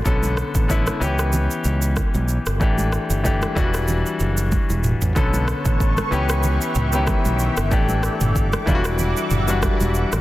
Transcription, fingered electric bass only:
X:1
M:4/4
L:1/16
Q:"Swing 16ths" 1/4=94
K:Bm
V:1 name="Fingered electric bass" clef=bass
B,,,3 A,,,3 C,,4 C,,3 B,,,2 G,,, | A,,,3 G,,,3 E,,,4 F,,,3 E,,,2 A,,, | B,,,3 A,,,3 C,,4 C,,3 B,,,2 G,,, | A,,,3 G,,,3 E,,,4 F,,,3 E,,,2 A,,, |]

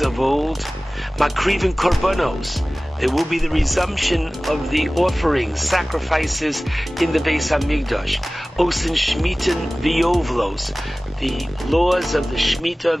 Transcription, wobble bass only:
X:1
M:4/4
L:1/16
Q:"Swing 16ths" 1/4=95
K:Gm
V:1 name="Wobble bass" clef=bass
G,,,4 G,,,6 z2 G,,,2 F,,,2 | D,,4 z2 D,,3 G,,,4 G,,, D,,2- | D,,4 C,,4 z4 D,,3 C,, | G,,,4 z2 G,,,3 C,,4 C,, G,,,2- |
G,,,4 G,,,6 z2 G,,,2 F,,,2 |]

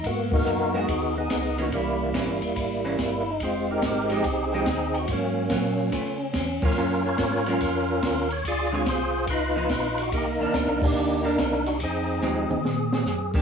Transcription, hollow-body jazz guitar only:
X:1
M:4/4
L:1/8
Q:"Swing" 1/4=143
K:Ablyd
V:1 name="Hollow-body jazz guitar"
z3 [A,_C_GB] z3 [_F,B,_D]- | [_F,B,_D]2 [=E,B,D] z2 [E,B,D] z2 | z3 [F,A,EG] z [F,A,EG] z2 | z2 [_G,_D]2 [=A,_CF] z2 [G,B,DF] |
[_G,B,_DF] z2 [G,B,DF] z4 | z [D,A,CF] z3 [F,_CE] z2 | z [E,B,D] z3 [E,B,D] z2 | z2 [F,A,EG] z4 [E,B,DG] |]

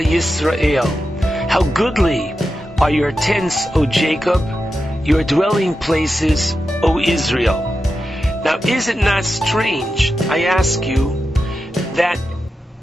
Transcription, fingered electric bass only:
X:1
M:4/4
L:1/16
Q:1/4=77
K:Edor
V:1 name="Fingered electric bass" clef=bass
E,,3 z D,,2 z B,,,4 z3 A,,,2 | A,,, z2 A,, z2 A,,,2 C,,2 B,,, z3 ^D,,,2 | E,,3 z D,,2 z B,,,4 z3 A,,,2 | A,,, z2 A,, z2 A,,,2 C,,2 B,,, z3 ^D,,,2 |]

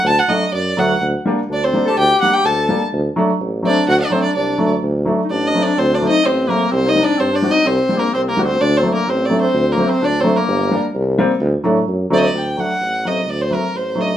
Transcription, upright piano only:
X:1
M:2/4
L:1/16
Q:1/4=127
K:none
V:1 name="Upright piano"
z2 [^F,A,D] z3 [F,A,D] z | z2 [G,_B,D] z3 [G,B,D] z | z2 [G,_B,D] z3 [G,B,D] z | z2 [^F,A,D] z3 [F,A,C] z |
z2 [^F,A,D] z3 [F,A,D] z | z2 [^F,A,D] z3 [F,A,C] z | z2 [^F,A,C] z3 [F,A,C] z | z2 [G,C_E] z3 [G,C^F] z |
z2 [G,CD] z3 [G,C^F] z | z2 [^F,A,D] z3 [F,A,D] z | z2 [^F,A,C] z3 [F,A,D] z | z2 [G,_B,D] z3 [G,B,C] z |
z2 [^F,A,D] z3 [F,A,C] z | z2 [^F,A,D] z3 [F,A,C] z | z2 [^F,A,C] z3 [F,A,D] z |]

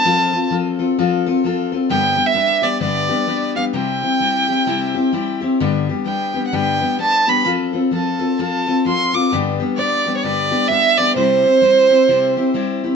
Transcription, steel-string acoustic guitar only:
X:1
M:4/4
L:1/8
Q:"Swing" 1/4=130
K:C
V:1 name="Steel-string acoustic guitar"
[F,CFA] [CFA] [F,CFA] [CFA] [F,CFA] [CFA] [F,CFA] [CFA] | [G,,D,G,B,DG] [G,B,DG] [G,B,DG] [G,B,DG] [G,,D,G,B,DG] [G,B,DG] [G,B,DG] [G,B,DG] | [C,G,CEG] [CEG] [G,CEG] [CEG] [C,G,CEG] [CEG] [G,CEG] [CEG] | [G,,D,G,B,DG] [G,B,DG] [G,B,DG] [G,B,DG] [G,,D,G,B,DG] [G,B,DG] [G,B,DG] [G,B,DG] |
[F,CFA] [CFA] [F,CFA] [CFA] [F,CFA] [CFA] [F,CFA] [CFA] | [G,,D,G,B,DG] [G,B,DG] [G,B,DG] [G,B,DG] [G,,D,G,B,DG] [G,B,DG] [G,B,DG] [G,B,DG] | [C,G,CEG] [CEG] [G,CEG] [CEG] [C,G,CEG] [CEG] [G,CEG] [CEG] |]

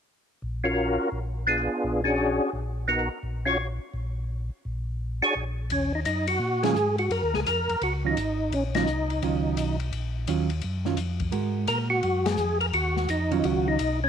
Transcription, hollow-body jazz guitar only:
X:1
M:4/4
L:1/8
Q:"Swing" 1/4=170
K:Ebm
V:1 name="Hollow-body jazz guitar"
z8 | z8 | z8 | z8 |
z4 z [E,G,DF] z2 | z4 z [E,G,DF] z2 | z [E,G,DF] z2 [E,G,DF]3 z | z2 [E,G,DF] z2 [E,G,DF] z2 |
[A,GB]4- [A,GB] z3 | z3 [E,G,DF]3 z2 |]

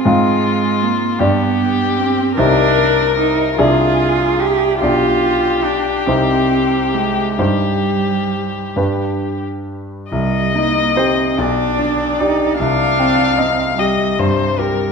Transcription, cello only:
X:1
M:6/8
L:1/8
Q:3/8=49
K:Cm
V:1 name="Cello"
A,2 B, =B,2 C | D2 E F2 G | F2 D C2 A, | G,3 z3 |
G, B, C D2 E | D2 C G,3 |]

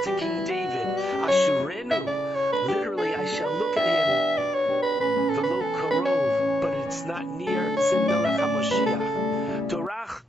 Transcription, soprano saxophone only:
X:1
M:4/4
L:1/16
Q:1/4=97
K:D
V:1 name="Soprano saxophone"
G E2 F3 G2 c2 z2 e d2 c | B G2 A3 B2 e4 d c2 B | B2 A B A2 B c6- c z2 | A2 c2 d e d2 B A A4 z2 |]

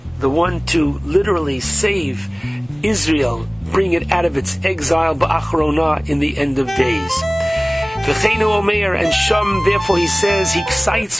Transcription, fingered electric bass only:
X:1
M:4/4
L:1/8
Q:"Swing" 1/4=152
K:Amix
V:1 name="Fingered electric bass" clef=bass
E,,,2 B,,,2 C,,2 E,,2 | D,,2 G,,2 B,, D, G,,,2 | A,,,2 E,,2 D,,2 F,,2 | E,,,2 A,,,2 C,, E,, D,,2 |
A,,,2 E,,2 E,,2 C,,2 | A,,,2 E,,2 E,,2 C,,2 | A,,,2 E,,2 E,,2 C,,2 |]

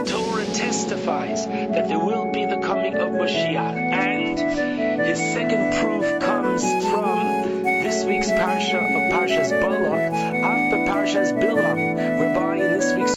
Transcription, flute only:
X:1
M:4/4
L:1/8
Q:1/4=146
K:F#m
V:1 name="Flute"
g a g3 f e f | e g f3 e d c | e g f3 e d e | d f e3 d c B |
g a g3 f e f | e g f3 e d c | e g f3 e d e | d f e3 d c B |]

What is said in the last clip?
Torah testifies that there will be the coming of Mashiach. And his second proof comes from this week's parsha of Parshas Balak, after Parshas Bilam, whereby in this week's